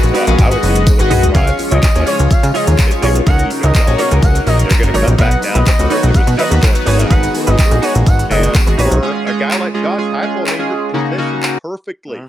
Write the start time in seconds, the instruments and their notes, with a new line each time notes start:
Already playing: supersaw synth D#3 G#3 B3 F#4, analog polysynth F#4 G#4 B4 D#5 F#5
0.03 analog synth bass A#1, muted clean electric guitar stroke, closed hi-hat, shaker
0.14 clean electric guitar D#4 F#4 B4, open hi-hat, tambourine, shaker
0.27 analog synth bass A#1, analog polysynth F#4 G#4 B4 D#5 F5, muted clean electric guitar stroke, closed hi-hat, shaker
0.38 analog synth bass G#1, muted clean electric guitar stroke, kick, tambourine, shaker
0.51 analog polysynth F#4 G#4 B4 D#5 F#5, muted clean electric guitar stroke, closed hi-hat, tambourine, shaker
0.63 analog synth bass F#1, open hi-hat, tambourine, shaker
0.75 muted clean electric guitar stroke, closed hi-hat, shaker
0.86 kick, high tom, tambourine, shaker
0.99 analog synth bass G#1, analog polysynth F#4 G#4 B4 D#5 F#5, muted clean electric guitar stroke, closed hi-hat, shaker
1.10 analog synth bass B1, clean electric guitar D#4 F#4 B4, mid tom, open hi-hat, tambourine, shaker
1.23 muted clean electric guitar stroke, closed hi-hat, floor tom, shaker
1.34 analog synth bass C#2, supersaw synth C#3 F3 G#3 F4, analog polysynth C#4 F4 G#4 C#5, clean electric guitar F4 G#4 C#5, analog synth lead F5, kick, tambourine, shaker
1.47 closed hi-hat, tambourine, shaker
1.58 muted clean electric guitar stroke, open hi-hat, tambourine, shaker
1.71 analog synth bass C#2, clean electric guitar F4 G#4 C#5, analog synth lead D#5, closed hi-hat, shaker
1.83 analog synth lead D#5, kick, clap, tambourine, shaker
1.95 analog synth bass D#2, analog polysynth C#4 F4 G#4 C#5, muted clean electric guitar stroke, closed hi-hat, shaker
2.06 analog polysynth C#4 F4 G#4 C#5, clean electric guitar F4 G#4 C#5, analog synth lead C#5, open hi-hat, tambourine, shaker
2.19 analog synth bass C#2, muted clean electric guitar stroke, closed hi-hat, shaker
2.31 analog synth bass C#3, analog synth lead F5, kick, tambourine, shaker
2.43 analog synth bass C#3, muted clean electric guitar stroke, closed hi-hat, tambourine, shaker
2.54 analog polysynth C#4 F4 G#4 C#5, clean electric guitar F4 G#4 C#5, analog synth lead D#5, open hi-hat, tambourine, shaker
2.67 analog synth bass D#2, muted clean electric guitar stroke, closed hi-hat, tambourine, shaker
2.78 kick, clap, tambourine, shaker
2.91 analog polysynth C#4 F4 G#4 C#5, muted clean electric guitar stroke, closed hi-hat, shaker
3.02 analog synth bass B1, clean electric guitar F4 G#4 C#5, analog synth lead C#5, open hi-hat, tambourine, shaker
3.15 muted clean electric guitar stroke, closed hi-hat, shaker
3.26 analog synth bass C#2, supersaw synth F#3 A#3 D#4, analog polysynth C#4 D#4 F#4 A#4, clean electric guitar D#4 A#4 C#5, analog synth lead F#5, kick, tambourine, shaker
3.39 closed hi-hat, shaker
3.50 muted clean electric guitar stroke, open hi-hat, tambourine, shaker
3.63 analog synth bass C#2, clean electric guitar D#4 A#4 C#5, analog synth lead D#5, closed hi-hat, tambourine, shaker
3.75 analog synth lead D#5, kick, clap, tambourine, shaker
3.87 analog synth bass A#1, analog polysynth C#4 D#4 F#4 C#5, muted clean electric guitar stroke, closed hi-hat, shaker
3.98 analog polysynth C#4 D#4 F#4 A#4, clean electric guitar D#4 A#4 C#5, analog synth lead C#5, open hi-hat, tambourine, shaker
4.11 analog synth bass C#2, muted clean electric guitar stroke, closed hi-hat, shaker
4.22 analog synth bass C#2, analog synth lead F#5, muted clean electric guitar stroke, kick, tambourine, shaker
4.35 muted clean electric guitar stroke, closed hi-hat, tambourine, shaker
4.46 analog synth bass A#1, analog polysynth C#4 D#4 F#4 A#4, analog synth lead D#5, open hi-hat, tambourine, shaker
4.59 muted clean electric guitar stroke, closed hi-hat, tambourine, shaker
4.70 kick, clap, tambourine, shaker
4.83 analog synth bass F#1, analog polysynth C#4 D#4 F#4 A#4, muted clean electric guitar stroke, closed hi-hat, shaker
4.94 analog synth bass G#1, clean electric guitar D#4 A#4 C#5, analog synth lead C#5, open hi-hat, tambourine, shaker
5.07 analog synth bass A#1, muted clean electric guitar stroke, closed hi-hat, shaker
5.18 analog synth bass B1, supersaw synth D#3 B3 F#4, analog polysynth B3 D#4 F#4 B4, clean electric guitar D#4 F#4 B4, analog synth lead F#5, kick, tambourine, shaker
5.31 closed hi-hat, shaker
5.42 muted clean electric guitar stroke, open hi-hat, tambourine, shaker
5.55 analog synth bass B1, clean electric guitar D#4 F#4 B4, analog synth lead D#5, closed hi-hat, tambourine, shaker
5.66 analog synth lead D#5, kick, clap, tambourine, shaker
5.79 analog synth bass C#2, analog polysynth B3 D#4 F#4 B4, muted clean electric guitar stroke, closed hi-hat, shaker
5.90 analog polysynth B3 D#4 F#4 B4, clean electric guitar D#4 F#4 B4, analog synth lead C#5, open hi-hat, tambourine, shaker
6.03 analog synth bass B1, muted clean electric guitar stroke, closed hi-hat, shaker
6.14 analog synth bass B2, analog synth lead F#5, muted clean electric guitar stroke, kick, tambourine, shaker
6.27 analog synth bass B2, muted clean electric guitar stroke, closed hi-hat, tambourine, shaker
6.38 analog polysynth B3 D#4 F#4 B4, clean electric guitar D#4 F#4 B4, analog synth lead D#5, open hi-hat, tambourine, shaker
6.51 analog synth bass D#2, clean electric guitar D#4 F#4 B4, closed hi-hat, shaker
6.63 kick, clap, tambourine, shaker
6.75 analog polysynth B3 D#4 F#4 B4, muted clean electric guitar stroke, closed hi-hat, shaker
6.86 analog synth bass G#1, supersaw synth G#3, analog polysynth B3 D#4 F#4 G#4, clean electric guitar D#4 F#4 B4, analog synth lead C#5, open hi-hat, tambourine, shaker
6.99 muted clean electric guitar stroke, closed hi-hat, shaker
7.10 analog synth bass G#1, clean electric guitar D#4 F#4 B4, analog synth lead F#5, kick, tambourine, shaker
7.23 closed hi-hat, tambourine, shaker
7.34 muted clean electric guitar stroke, open hi-hat, tambourine, shaker
7.47 analog synth bass G#1, clean electric guitar D#4 F#4 B4, analog synth lead D#5, closed hi-hat, shaker
7.59 analog synth lead D#5, kick, clap, tambourine, shaker
7.71 analog synth bass A#1, analog polysynth B3 D#4 F#4 G#4, muted clean electric guitar stroke, closed hi-hat, shaker
7.82 analog polysynth B3 D#4 F#4 G#4, clean electric guitar D#4 F#4 B4, analog synth lead C#5, open hi-hat, tambourine, shaker
7.95 analog synth bass A#1, muted clean electric guitar stroke, closed hi-hat, shaker
8.06 analog synth bass G#1, analog synth lead F#5, muted clean electric guitar stroke, kick, tambourine, shaker
8.19 muted clean electric guitar stroke, closed hi-hat, tambourine, shaker
8.30 analog synth bass F#1, analog polysynth B3 D#4 F#4 G#4, analog synth lead D#5, open hi-hat, tambourine, shaker
8.43 muted clean electric guitar stroke, closed hi-hat, tambourine, shaker
8.54 kick, clap, tambourine, shaker
8.67 analog synth bass G#1, analog polysynth B3 D#4 F#4 G#4, muted clean electric guitar stroke, closed hi-hat, shaker
8.78 analog synth bass A#1, clean electric guitar D#4 F#4 B4, analog synth lead C#5, open hi-hat, tambourine, shaker
8.91 analog synth bass B1, muted clean electric guitar stroke, closed hi-hat, shaker
9.02 analog polysynth G#3 C#4 F4 G#4
9.26 analog polysynth G#3 C#4 F4 G#4
9.51 clap
9.74 analog polysynth G#3 C#4 F4 G#4
9.98 analog polysynth G#3 C#4 F4 G#4
10.22 analog polysynth G#3 C#4 F4 G#4
10.47 clap
10.59 analog polysynth G#3 C#4 F4 G#4
10.94 analog polysynth C#3 A#3 C#4 D#4 F#4
11.18 analog polysynth C#3 A#3 C#4 D#4 F#4
11.43 clap